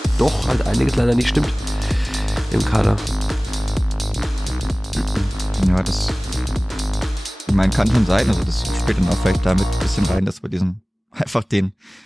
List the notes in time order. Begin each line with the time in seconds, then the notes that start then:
0.04 G#1, kick, closed hi-hat, crash, tambourine
0.19 closed hi-hat
0.28 closed hi-hat, open hi-hat, tambourine
0.42 A#1, closed hi-hat, tambourine
0.51 G#1, kick, snare, closed hi-hat, tambourine
0.65 closed hi-hat, tambourine
0.74 B1, closed hi-hat, open hi-hat, tambourine
0.89 G#1, closed hi-hat, tambourine
0.98 kick, closed hi-hat, tambourine
1.12 closed hi-hat, tambourine
1.21 G#1, closed hi-hat, open hi-hat, tambourine
1.35 closed hi-hat, tambourine
1.44 kick, snare, closed hi-hat, tambourine
1.59 G#1, closed hi-hat, tambourine
1.67 closed hi-hat, open hi-hat, tambourine
1.82 snare, closed hi-hat, tambourine
1.91 G#1, kick, closed hi-hat, tambourine
2.05 G#1, closed hi-hat
2.14 closed hi-hat, open hi-hat, tambourine
2.28 closed hi-hat, tambourine
2.37 kick, snare, closed hi-hat, open hi-hat
2.52 G#1, closed hi-hat, tambourine
2.60 B1, snare, closed hi-hat, open hi-hat, tambourine
2.75 G#1, closed hi-hat, tambourine
2.84 kick, closed hi-hat, tambourine
2.98 snare, closed hi-hat, tambourine
3.07 G#1, closed hi-hat, open hi-hat, tambourine
3.21 closed hi-hat, tambourine
3.30 kick, snare, closed hi-hat
3.45 G#1, snare, closed hi-hat, tambourine
3.53 closed hi-hat, open hi-hat, tambourine
3.68 closed hi-hat, tambourine
3.77 G#1, kick, closed hi-hat, tambourine
3.91 closed hi-hat
4.00 closed hi-hat, open hi-hat, tambourine
4.14 A#1, closed hi-hat, tambourine
4.22 G#1, kick, snare, closed hi-hat
4.38 closed hi-hat, tambourine
4.46 B1, closed hi-hat, open hi-hat, tambourine
4.61 G#1, closed hi-hat, tambourine
4.70 kick, closed hi-hat, tambourine
4.84 closed hi-hat, tambourine
4.93 G#1, closed hi-hat, open hi-hat, tambourine
5.08 closed hi-hat, tambourine
5.16 kick, snare, closed hi-hat
5.31 G#1, closed hi-hat, tambourine
5.39 closed hi-hat, open hi-hat, tambourine
5.54 snare, closed hi-hat, tambourine
5.63 G#1, kick, closed hi-hat
5.77 G#1, closed hi-hat
5.86 closed hi-hat, open hi-hat, tambourine
6.01 closed hi-hat, tambourine
6.09 kick, snare, closed hi-hat, open hi-hat, tambourine
6.24 G#1, closed hi-hat, tambourine
6.32 B1, snare, closed hi-hat, open hi-hat, tambourine
6.47 G#1, closed hi-hat, tambourine
6.56 kick, closed hi-hat, tambourine
6.70 G#1, snare, closed hi-hat, tambourine
6.79 closed hi-hat, open hi-hat, tambourine
6.93 closed hi-hat, tambourine
7.02 kick, snare, closed hi-hat
7.17 snare, closed hi-hat, tambourine
7.25 closed hi-hat, open hi-hat, tambourine
7.40 closed hi-hat, tambourine
7.49 A#1 A#4, kick, closed hi-hat, tambourine
7.63 F5, closed hi-hat
7.72 A#5, closed hi-hat, open hi-hat, tambourine
7.86 B1, closed hi-hat, tambourine
7.95 A#1, kick, snare, closed hi-hat
8.10 closed hi-hat, tambourine
8.19 C#2 C#6, closed hi-hat, open hi-hat, tambourine
8.33 A#1, closed hi-hat, tambourine
8.42 kick, closed hi-hat
8.56 closed hi-hat, tambourine
8.65 A#1, closed hi-hat, open hi-hat, tambourine
8.79 closed hi-hat, tambourine
8.88 kick, snare, closed hi-hat
9.03 A#1, closed hi-hat, tambourine
9.12 closed hi-hat, open hi-hat, tambourine
9.26 snare, closed hi-hat, tambourine
9.35 A#1, kick, closed hi-hat, tambourine
9.49 A#1, closed hi-hat
9.58 closed hi-hat, open hi-hat, tambourine
9.73 closed hi-hat, tambourine
9.81 kick, snare, closed hi-hat, open hi-hat, tambourine
9.96 A#1, closed hi-hat, tambourine
10.05 C#2, snare, closed hi-hat, open hi-hat, tambourine